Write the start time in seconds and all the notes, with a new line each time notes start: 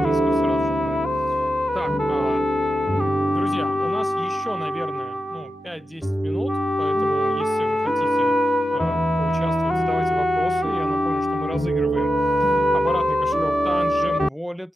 Already playing: D2 G3 C4
0.00 D4 E4
0.05 E4
1.06 C5
1.69 B4
1.86 D2 G3
1.93 C4 D4
1.99 E4 A4
2.87 G2 G3
2.93 B3 D4
2.99 E4 G4
6.02 G2
6.49 G4
6.94 A3
7.41 A4
7.87 D4 E4 B4
8.80 E2 E4
9.70 G3 F#4
10.63 D4 E4 G4
11.53 D2
11.97 B4
12.42 G3
12.88 C5
13.32 D4 E4 D5
14.20 D2 G4